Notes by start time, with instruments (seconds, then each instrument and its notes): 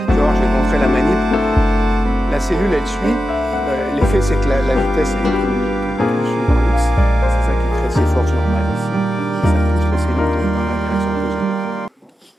Already playing: nylon-string guitar C4 D#4, accordion C5
0.08 808-style bass F#1, nylon-string guitar F#3, grand piano A3 C4 D4 E4 F#4, accordion F#5 A5 D6
0.57 nylon-string guitar D4
0.81 808-style bass G1, grand piano A3 C4 D4 E4 F#4
1.07 nylon-string guitar A4
1.31 grand piano A3 C4 D4 E4 A4
1.56 808-style bass F#1, nylon-string guitar D4
2.05 nylon-string guitar C4, accordion B5
2.54 nylon-string guitar A4
3.03 nylon-string guitar D4, grand piano C5
3.28 808-style bass C2, grand piano E5
3.52 nylon-string guitar C4, grand piano F#5
3.78 grand piano D5
4.01 808-style bass G1, nylon-string guitar G2, grand piano G3 B3 D4 F4 G4, accordion B4 F5 G5
4.51 nylon-string guitar B3
4.75 grand piano G3 B3 D4 F4 G4
5.00 nylon-string guitar C4
5.24 grand piano G3 B3 D4 F4 F#4, nylon-string guitar D4
5.33 grand piano G4
5.49 nylon-string guitar B3
5.98 nylon-string guitar A#2, grand piano A#3 C4 D4 F4 G#4, accordion A#4 G#5
6.48 808-style bass A#1, nylon-string guitar D4
6.73 grand piano F5
6.97 808-style bass A#1, nylon-string guitar G#3, grand piano D5
7.22 grand piano C5
7.46 nylon-string guitar F3, grand piano A#4
7.71 grand piano G#4
7.95 808-style bass D#2, nylon-string guitar D#3 D4, grand piano A#3 D4 D#4 F4 G4, accordion A#4 D5 G5 D6
8.20 nylon-string guitar A#3
8.44 nylon-string guitar G3
8.69 808-style bass A#2, nylon-string guitar A#3
8.94 nylon-string guitar G3
9.18 nylon-string guitar D4
9.42 808-style bass D#2, nylon-string guitar G3, grand piano A#3 D4 D#4 F4 A#4
9.67 nylon-string guitar A#3
9.92 nylon-string guitar D#3 D4, accordion C6
10.16 grand piano A#3 D4 D#4 F4 A#4, nylon-string guitar A#3
10.41 nylon-string guitar G3
10.66 nylon-string guitar A#3
10.90 nylon-string guitar G3
11.15 nylon-string guitar D4
11.40 nylon-string guitar G3, 808-style bass G3
11.64 nylon-string guitar A#3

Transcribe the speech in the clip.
vas voir, je vais te montrer la manip la cellule, elle suit. Euh, l'effet, c'est que la, vitesse, elle est plus, plus, suivant x, et c'est ça qui crée ces forces normales ici, et ça pousse la cellule dans la direction opposée.